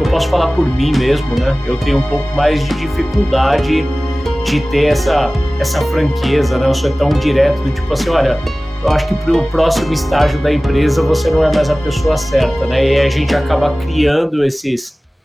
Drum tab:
SD |----o-------o---|----o-------o---|----o-------o---|----o-------o---|
FT |o--o--o-o----o-o|o--o--o-o----o--|o--o--o-o----o--|o--o--o-o----o--|
BD |o-----o-o-----o-|o-----o-o-------|o-------o-----o-|o-----o-o-------|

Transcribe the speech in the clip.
Eu posso falar por mim mesmo, né? Eu tenho um pouco mais de dificuldade de ter essa essa franqueza, né? Eu sou tão direto do tipo assim, olha, eu acho que para o próximo estágio da empresa você não é mais a pessoa certa, né? E a gente acaba criando esses